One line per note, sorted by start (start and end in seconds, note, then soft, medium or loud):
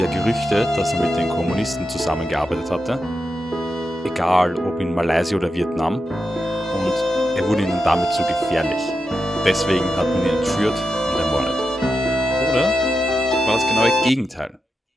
0.04 0.49 D2 soft
0.04 1.49 F5 medium
0.51 0.95 E4 soft
0.51 0.95 G#4 soft
0.99 1.44 B3 soft
0.99 1.45 E4 soft
0.99 1.45 G#4 soft
1.48 1.97 C2 soft
1.48 2.50 E5 medium
1.99 2.46 E4 soft
1.99 2.46 A4 soft
2.50 2.97 C4 soft
2.50 2.97 E4 soft
2.50 2.97 A4 soft
2.50 3.04 C5 soft
3.02 3.51 E2 soft
3.02 4.55 B4 soft
3.52 3.99 E4 soft
3.52 3.99 G#4 soft
4.05 4.51 B3 soft
4.05 4.51 E4 soft
4.05 4.51 G#4 soft
4.56 5.03 B3 soft
4.56 5.03 E4 soft
4.56 5.03 G#4 soft
5.08 5.55 E4 soft
5.08 5.56 G#4 soft
5.61 6.06 B3 soft
5.61 6.06 E4 soft
5.61 6.06 G#4 soft
6.10 9.06 A1 medium
6.10 7.69 C5 medium
6.36 6.77 E4 soft
6.61 7.03 C5 soft
6.87 7.30 E4 soft
7.15 7.57 C4 soft
7.42 7.83 A4 soft
7.67 8.08 E4 soft
7.67 8.65 F5 medium
7.93 8.31 A4 soft
8.18 8.54 C5 soft
8.42 8.78 E4 soft
8.63 8.87 D4 soft
8.63 9.08 E5 medium
8.88 9.10 E4 soft
9.09 10.43 G#1 medium
9.09 10.02 D5 medium
9.36 9.71 E4 soft
9.58 9.93 B4 soft
9.80 10.15 E4 soft
10.01 10.38 B3 soft
10.01 10.45 C5 medium
10.25 10.47 B4 medium
10.45 11.78 A1 medium
10.45 11.78 D5 medium
10.69 11.05 E4 soft
10.93 11.28 C5 medium
11.15 11.50 E4 soft
11.36 11.72 C4 soft
11.59 11.81 A4 soft
11.80 14.09 C2 medium
11.80 13.33 E5 medium
12.06 12.45 E4 medium
12.31 12.71 C5 soft
12.57 12.98 E4 soft
12.82 13.23 C4 soft
13.08 13.48 G4 medium
13.31 13.71 E4 medium
13.31 14.09 A5 loud
13.58 13.93 G4 soft
13.80 14.09 C5 medium
14.02 14.09 E4 medium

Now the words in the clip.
ja Gerüchte, dass er mit den Kommunisten zusammengearbeitet hatte, egal ob in Malaysia oder Vietnam, und er wurde ihnen damit zu gefährlich. Und deswegen hat man ihn entführt und ermordet. Oder es war das genaue Gegenteil.